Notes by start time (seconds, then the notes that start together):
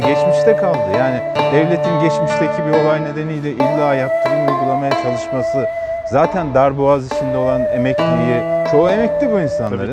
0.00 D3 D4 D5
0.74 D4
0.90 E4 E5
1.34 D3 D5
1.39 D4
1.84 A3
2.30 D4
2.73 D4 E4
3.60 D4 E5
3.79 E4
4.26 E4
4.48 F4 F5
4.91 E4 E5
6.24 E4
7.11 D4 D5
7.98 E3 E4 D#5
8.15 E5
8.65 E4
8.89 D4 D5
9.58 C#4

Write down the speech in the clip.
geçmişte kaldı. Yani devletin geçmişteki bir olay nedeniyle illa yaptırım uygulamaya çalışması zaten darboğaz içinde olan emekliyi, çoğu emekli bu insanların.